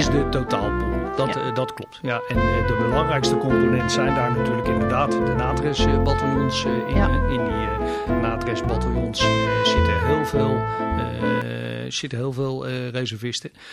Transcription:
<<
  \new Staff \with { instrumentName = "Cornet" } { \time 2/4 \key e \phrygian \tempo 4 = 105 f'16 g'8 a'16 f'8. g'16 | a'4 r8 b'8 | \key f \lydian c''8 b'8 a'8 gis'8 | f'8 f'8 a'8 b'8 |
c''16 d''8 c''16 b'16 a'8 gis'16 | a'8 a'8 c''8 b'8 | c''8 b'8 a'8 gis'8 | f'8 f'8 a'8 r8 |
c''8 b'4 a'8 | a'4. b'8 | }
  \new Staff \with { instrumentName = "Nylon-string guitar" } { \time 2/4 \key e \phrygian <g b e'>8 r16 <g b d'>16 r8 <g b e'>16 r16 | r2 | \key f \lydian <a c' f'>8 r16 <a c' f'>16 r8 <a c' f'>16 r16 | <a c' f'>8 r16 <a c' f'>16 r8 <a c' f'>16 r16 |
<a c' f'>8 r16 <a c' f'>16 r8 <a c' f'>16 r16 | <a c' f'>8 r16 <a c' e'>16 r8 <a c' f'>16 r16 | <gis b e'>8 r16 <gis b e'>16 r8 <gis b e'>16 r16 | <gis b e'>8 r16 <gis b e'>16 r8 <gis b e'>16 r16 |
<a c' e'>8 r16 <a c' e'>16 r8 <a c' e'>16 r16 | <a c' e'>8 r16 <a c' e'>16 r8 <a c' d'>16 r16 | }
  \new Staff \with { instrumentName = "Upright bass" } { \clef bass \time 2/4 \key e \phrygian e,,4 b,,4 | r2 | \key f \lydian f,,4 c,4 | f,,4 c,4 |
f,,4 c,4 | f,,4 f,,4 | e,,4 b,,4 | e,,4 b,,4 |
a,,4 e,4 | a,,4 e,4 | }
>>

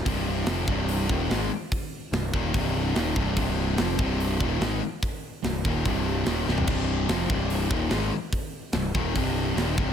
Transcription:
<<
  \new Staff \with { instrumentName = "Distorted electric guitar" } { \clef bass \time 4/4 \key c \minor \tempo 4 = 145 <c, g, c>4 <f, c f>8 <c, g, c>4 <ees, bes, ees>8 <aes, ees aes>8 r8 | r4 <c, g,>8 <ees, bes, ees>8 <c, g, c>4 <ees, bes, ees>8 <c, g, c>8 | <c, g, c>4 <f, c f>8 <c, g, c>4 <ees, bes, ees>8 <aes, ees aes>8 r8 | r4 <c, g,>8 <ees, bes, ees>8 <c, g, c>4 <ees, bes, ees>8 <c, g, c>8 |
<c, g, c>4 <f, c f>8 <c, g, c>4 <ees, bes, ees>8 <aes, ees aes>8 r8 | r4 <c, g,>8 <ees, bes, ees>8 <c, g, c>4 <ees, bes, ees>8 <c, g, c>8 | }
  \new Staff \with { instrumentName = "Distorted electric guitar" } { \clef bass \time 4/4 \key c \minor <c, g, c>4 <f, c f>8 <c, g, c>4 <ees, bes, ees>8 <aes, ees aes>8 r8 | r4 <c, g,>8 <ees, bes, ees>8 <c, g, c>4 <ees, bes, ees>8 <c, g, c>8 | <c, g, c>4 <f, c f>8 <c, g, c>4 <ees, bes, ees>8 <aes, ees aes>8 r8 | r4 <c, g,>8 <ees, bes, ees>8 <c, g, c>4 <ees, bes, ees>8 <c, g, c>8 |
<c, g, c>4 <f, c f>8 <c, g, c>4 <ees, bes, ees>8 <aes, ees aes>8 r8 | r4 <c, g,>8 <ees, bes, ees>8 <c, g, c>4 <ees, bes, ees>8 <c, g, c>8 | }
  \new Staff \with { instrumentName = "Picked electric bass" } { \clef bass \time 4/4 \key c \minor c,,4 f,,8 c,,4 ees,,8 aes,,8 r8 | r4 c,,8 ees,,8 c,,4 ees,,8 c,,8 | c,,4 f,,8 c,,4 ees,,8 aes,,8 r8 | r4 c,,8 ees,,8 c,,4 ees,,8 c,,8 |
c,,4 f,,8 c,,4 ees,,8 aes,,8 r8 | r4 c,,8 ees,,8 c,,4 ees,,8 c,,8 | }
  \new DrumStaff \with { instrumentName = "Drums" } \drummode { \time 4/4 <hho bd>4 <hho sn>8 bd8 hho8 bd8 <hho sn>4 | <hho bd>4 <hho sn>8 bd8 <hho bd>4 <hho sn>8 bd8 | <hho bd>4 <hho sn>8 bd8 hho8 bd8 <hho sn>4 | <hho bd>4 <hho sn>8 bd8 <hho bd>4 <hho sn>8 sn16 tomfh16 |
<cymc bd>4 <hho sn>8 bd8 hho8 bd8 <hho sn>4 | <hho bd>4 <hho sn>8 bd8 <hho bd>4 <hho sn>8 bd8 | }
>>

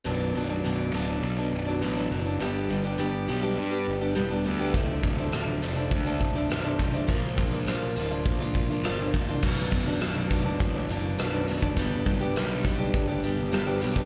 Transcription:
<<
  \new Staff \with { instrumentName = "Steel-string acoustic guitar" } { \time 4/4 \key b \minor \tempo 4 = 102 <fis, b, fis d'>8 <fis, b, fis d'>16 <b, fis d'>16 <fis, b, fis d'>8 <fis, b, fis d'>16 <b, fis d'>8 <b, fis d'>8 <b, fis d'>16 <fis, b, fis d'>16 <b, fis d'>16 <fis, b, fis d'>16 <b, fis d'>16 | <g, d g b d' g'>8 <g b d' g'>16 <g b d' g'>16 <g, d g b d' g'>8 <g b d' g'>16 <g b d' g'>8 <g b d' g'>8 <g b d' g'>16 <g, d g b d' g'>16 <g b d' g'>16 <g b d' g'>16 <g b d' g'>16 | <d, a, d f a d'>8 <d f a d'>16 <d f a d'>16 <d, a, d f a d'>8 <d f a d'>16 <d f a d'>8 <d f a d'>8 <d f a d'>16 <d, a, d f a d'>16 <d f a d'>16 <d f a d'>16 <d f a d'>16 | <ais, eis ais d' eis'>8 <eis ais d' eis'>16 <ais d' eis'>16 <ais, eis ais d' eis'>8 <eis ais d' eis'>16 <ais d' eis'>8 <ais d' eis'>8 <ais d' eis'>16 <ais, eis ais d' eis'>16 <ais d' eis'>16 <eis ais d' eis'>16 <ais d' eis'>16 |
<fis, b, fis d'>8 <fis, b, fis d'>16 <b, fis d'>16 <fis, b, fis d'>8 <fis, b, fis d'>16 <b, fis d'>8 <b, fis d'>16 <fis, b, fis d'>8 <fis, b, fis d'>16 <b, fis d'>16 <fis, b, fis d'>16 <b, fis d'>16 | <g, d g b d' g'>8 <g b d' g'>16 <g b d' g'>16 <g, d g b d' g'>8 <g b d' g'>16 <g b d' g'>8 <g b d' g'>16 <g b d' g'>8 <g, d g b d' g'>16 <g b d' g'>16 <g b d' g'>16 <g b d' g'>16 | }
  \new Staff \with { instrumentName = "Picked electric bass" } { \clef bass \time 4/4 \key b \minor b,,,8 b,,,8 b,,,8 d,,8 b,,8 b,,,8 a,,8 fis,,8 | g,,8 g,,8 g,,8 b,,8 g,8 g,,8 e,,8 d,8 | d,,8 d,,8 d,,8 f,,8 d,8 d,,8 b,,,8 b,,,8 | ais,,8 ais,,8 ais,,8 d,,8 ais,,8 ais,,8 g,,8 c,,8 |
b,,,8 b,,,8 b,,,8 b,,,8 a,,8 fis,,8 b,,,8 b,,,8 | g,,8 g,,8 b,,4 g,,4 g,,8 b,,8 | }
  \new DrumStaff \with { instrumentName = "Drums" } \drummode { \time 4/4 r4 r4 r4 r4 | r4 r4 r4 r4 | <hh bd>8 <hh bd>8 <hh ss>8 hh8 <hh bd>8 <hh bd>8 <hh ss>8 <hh bd>8 | <hh bd>8 <hh bd>8 <hh ss>8 hh8 <hh bd>8 <hh bd>8 <hh ss>8 <hh bd>8 |
<cymc bd>8 <hh bd>8 <hh ss>8 <hh bd>8 <hh bd>8 hh8 <hh ss>8 hh16 bd16 | <hh bd>8 <hh bd>8 <hh ss>8 <hh bd>8 <hh bd>8 hh8 <hh ss>8 hh16 bd16 | }
>>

